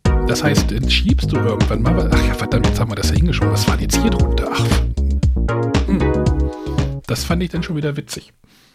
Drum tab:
HH |x-xxx-xxx-xxxxxx|x-xxx-xxx-xxxxxx|x-xxx-xxx-xxxxxx|xxxxxxxxxxxxxxox|
CP |----x-------x---|----x-------x---|----x-------x---|----x-------x---|
SD |----o-------o---|----o-------o---|----o-------o---|----o-------o---|
BD |o---o---o---o---|o---o---o---o---|o---o---o---o---|o---o---o---o---|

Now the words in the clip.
Das heißt, dann schiebst du irgendwann mal, ach ja, verdammt, jetzt haben wir das ja hingeschoben, was war denn jetzt hier drunter? Ach, f- hm. das fand ich dann schon wieder witzig.